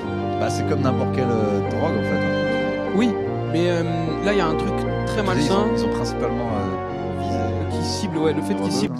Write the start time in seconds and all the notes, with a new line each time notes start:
Already playing: A#3 A#4
0.00 G1 G2 A#3 F4 A#4 F5 G5
0.20 G3 G4 D5
0.40 A#3 G4 A#4 G5
0.45 D3
0.60 G3 G4 D5
0.80 A#3 G4 A#4 G5
0.84 D4 G4
1.01 G3 G4 D5
1.20 A#3 G4 G5
1.24 A#3 A#4
1.42 G3 G4 D5
1.63 D3 A#3 A#4 C5 G5 C6
1.67 G2
1.86 G3 G4 D5
2.06 D3 A#3 G4 A#4 G5
2.26 G3 G4 D5
2.45 A#3 D4 G4 A#4 G5
2.66 G3 G4 D5
2.86 A#3 G4 A#4 G5
3.04 G3 G4 D5
3.24 A#1 A#2 A#3 F4 A#4 C5 F5
3.46 C4 C5 D5
3.65 F3 A#3 A#4 C5
3.85 C4 C5 D5
4.04 A#3 D4 G4 A#4 C5 G5
4.26 C4 C5 D5
4.44 A#3 A#4 C5
4.66 C4 C5 D5
4.85 A#2 F3 A#3 A#4 C5 C6
5.06 C4 C5 D5
5.26 F3 A#3 A#4 C5 A#5
5.47 C4 C5 D5
5.66 A#3 D4 A#4 C5
5.87 C4 C5 D5
6.06 A#3 G4 A#4 C5 G5
6.27 C4 C5 D5
6.46 F#1 F#2 A#3 F#4 A#4 F#5
6.67 C#4 F#4 C#5
6.87 C#3 A#3 F4 A#4 C#5 F5 F#5
7.07 C#4 F#4 C#5
7.28 A#3 C#4 A#4 C#5 F#5
7.49 C#4 F#4 C#5
7.70 A#3 D#4 A#4 C#5 D#5 F#5
7.91 C#4 F#4 C#5
8.12 G1 G2 D4 G4 D5 G5
8.33 B3 F4 F5
8.56 D3 D4 G4 B4 G5
8.78 B3 F4 F5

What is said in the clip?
Bah, c'est comme n'importe quelle euh, drogue, en fait, un peu, tu vois. Oui, mais euh, là il y a un truc très ils, malsain ont, ils ont principalement visé. euh, qui cible ouais le fait qu'ils ciblent hein.